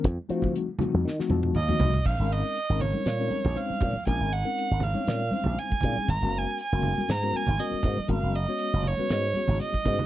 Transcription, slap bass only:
X:1
M:4/4
L:1/16
Q:"Swing 16ths" 1/4=119
K:Fm
V:1 name="Slap bass" clef=bass
F,, z F,2 z3 F,, E, z F,,2 E,,2 C,,2 | [K:Bbm] B,,, A,,,2 z2 A,,,2 z B,,2 z B,,, z2 B,, z | B,,, A,,,2 z2 A,,,2 z B,,2 z B,,, z2 B,, z | A,,, G,,,2 z2 G,,,2 z A,,2 z A,,, z2 A,, z |
A,,, G,,,2 z2 G,,,2 z A,,2 z A,,, z2 A,, z |]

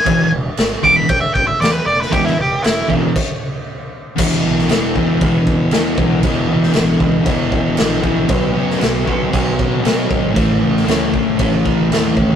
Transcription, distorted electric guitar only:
X:1
M:4/4
L:1/8
Q:1/4=116
K:Emix
V:1 name="Distorted electric guitar" clef=bass
[E,,B,,E,] z2 [E,,B,,E,] z4 | [E,,B,,E,] z2 [E,,B,,E,] z4 | [K:Bmix] [E,,B,,E,] [B,,E,] [E,,B,,E,] [B,,E,] [E,,B,,E,]2 [E,,B,,E,] [B,,E,] | [E,,B,,E,] [B,,E,] [E,,B,,E,] [B,,E,] [E,,B,,E,]2 [E,,B,,E,] [B,,E,] |
[B,,F,B,] [F,B,] [B,,F,B,] [F,B,] [B,,F,B,]2 [B,,F,B,] [F,B,] | [A,,E,A,] [E,A,] [A,,E,A,] [E,A,] [A,,E,A,]2 [A,,E,A,] [E,A,] |]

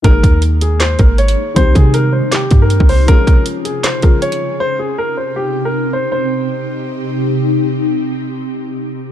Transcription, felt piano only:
X:1
M:4/4
L:1/8
Q:1/4=158
K:Cphr
V:1 name="Felt piano"
[E,A,B,EA]8 | [E,G,CEG]8 | [F,A,DFA]4- [F,A,DFA] [F,A,DFA]3 | z8 |
z8 | z8 |]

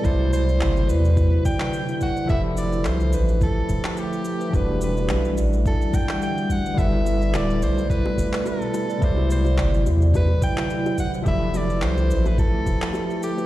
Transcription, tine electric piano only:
X:1
M:4/4
L:1/8
Q:"Swing 16ths" 1/4=107
K:Clyd
V:1 name="Tine electric piano"
[C,F,Ed]6- [C,F,Ed] z | [=F,GAeb]6- [F,GAeb] z | [E,G,DF]6- [E,G,DF] z | [G,EAB]6- [G,EAB] z |
[C,F,Ed]6- [C,F,Ed] z | [=F,GAeb]6- [F,GAeb] z |]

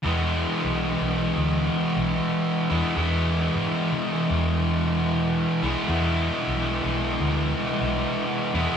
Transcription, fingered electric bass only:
X:1
M:4/4
L:1/16
Q:"Swing" 1/4=82
K:Emix
V:1 name="Fingered electric bass" clef=bass
E,,2 z B,,,2 B,,,2 D,,2 z B,,,2 z2 E,, z | E,,3 G,, z E, z E,,6- E,, B,,, z | E,,2 z B,,,2 B,,,2 D,,2 z B,,,2 z2 E,, z |]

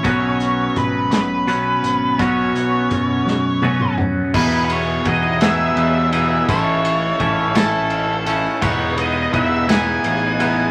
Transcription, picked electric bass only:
X:1
M:6/8
L:1/8
Q:3/8=56
K:E
V:1 name="Picked electric bass" clef=bass
B,,,2 G,,, B,,,2 G,,, | B,,, B,,, F,, F,,3 | E,,2 E,,2 E,,2 | A,,,2 A,,,4 |
E,,,2 E,,,2 A,,,2 |]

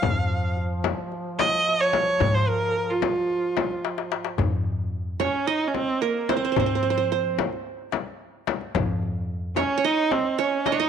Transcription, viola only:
X:1
M:4/4
L:1/16
Q:1/4=110
K:none
V:1 name="Viola"
f4 z6 _e3 _d3- | _d c _B3 F8- F z2 | z6 _D2 _E3/2 D/2 C2 _B,2 C2- | C6 z8 z2 |
z6 _D2 _E2 C2 D2 E2 |]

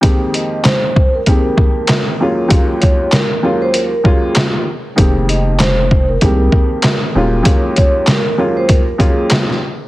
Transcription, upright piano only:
X:1
M:4/4
L:1/8
Q:"Swing 16ths" 1/4=97
K:Fm
V:1 name="Upright piano"
[F,,E,A,B,CG]4 [F,,E,A,B,CG]3 [E,,_G,A,B,DF] | [E,,_G,A,B,DF]2 z [E,,G,A,B,DF] z [E,,G,A,B,DF]2 z | [F,,E,A,B,CG]4 [F,,E,A,B,CG]3 [E,,_G,A,B,DF] | [E,,_G,A,B,DF]2 z [E,,G,A,B,DF] z [E,,G,A,B,DF]2 z |]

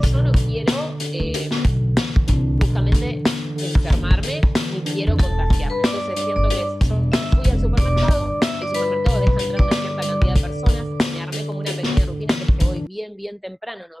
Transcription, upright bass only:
X:1
M:4/4
L:1/16
Q:"Swing 16ths" 1/4=93
K:Em
V:1 name="Upright bass" clef=bass
B,,,3 z4 D,, z2 B,,,2 z2 C,,2 | B,,,2 D,, z4 z F,,,2 z4 z =F,, | E,,,3 z4 G,,, z2 E,,,2 z2 =F,,,2 | E,,,2 G,,, z4 z B,,,2 z4 z C,, |
z16 |]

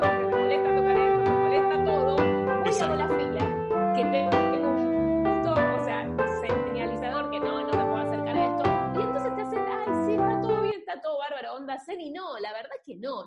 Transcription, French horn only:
X:1
M:7/8
L:1/8
Q:1/4=98
K:Gmix
V:1 name="French horn"
G6- G- | G4 z F2 | E4 D2 z | D6- D |
C3 B, E2 z |]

